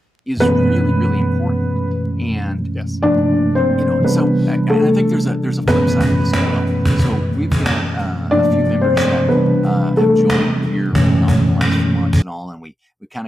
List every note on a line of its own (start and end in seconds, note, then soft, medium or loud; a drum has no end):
0.37 2.98 F#2 medium
0.37 2.99 B2 medium
0.37 3.00 E3 medium
0.37 1.87 B4 medium
0.41 3.00 G#3 medium
0.41 3.01 A3 medium
0.41 1.87 B3 medium
0.41 3.02 C#4 medium
3.02 4.02 G2 medium
3.02 3.98 C3 medium
3.02 4.03 F3 medium
3.02 4.03 A3 medium
3.02 4.04 A#3 medium
3.02 3.52 D4 medium
3.02 3.52 D5 medium
3.07 4.04 D4 medium
3.55 4.00 C4 medium
3.55 4.00 C5 medium
3.99 5.62 C3 medium
3.99 5.63 E3 medium
3.99 5.64 G3 medium
4.04 5.65 B3 medium
4.04 4.66 B3 medium
4.04 5.66 D4 medium
4.04 4.66 B4 medium
4.70 5.18 A3 medium
4.70 5.18 A4 medium
5.64 8.26 F#2 medium
5.64 8.26 B2 medium
5.64 8.27 E3 medium
5.64 7.14 B4 loud
5.64 cajon bass loud
5.68 8.28 G#3 medium
5.68 8.28 A3 medium
5.68 7.15 B3 medium
5.68 8.29 C#4 medium
6.01 cajon bass medium
6.33 cajon slap loud
6.67 cajon slap soft
6.85 cajon bass loud
6.99 cajon bass loud
7.32 cajon slap soft
7.52 cajon bass loud
7.66 cajon slap loud
7.99 cajon slap soft
8.31 9.30 G2 medium
8.31 9.25 C3 medium
8.31 9.31 F3 medium
8.31 9.31 A3 medium
8.31 9.31 A#3 medium
8.31 8.80 D4 medium
8.31 9.32 D4 medium
8.31 8.80 D5 loud
8.31 cajon slap soft
8.65 cajon slap soft
8.81 9.27 C4 medium
8.81 9.27 C5 medium
8.97 cajon slap loud
9.26 10.90 C3 medium
9.26 10.91 E3 medium
9.26 10.92 G3 medium
9.26 9.92 B3 medium
9.26 9.91 B4 medium
9.30 10.93 B3 medium
9.30 10.93 D4 medium
9.30 cajon slap soft
9.63 cajon slap medium
9.96 10.46 A3 medium
9.96 10.45 A4 medium
9.96 cajon slap soft
10.30 cajon slap loud
10.63 cajon slap soft
10.91 12.22 F#2 medium
10.91 12.22 B2 medium
10.91 12.22 E3 medium
10.95 12.22 G#3 medium
10.95 12.22 A3 medium
10.95 12.22 C#4 medium
10.95 cajon bass loud
11.28 cajon bass medium
11.61 cajon slap loud
12.13 cajon bass loud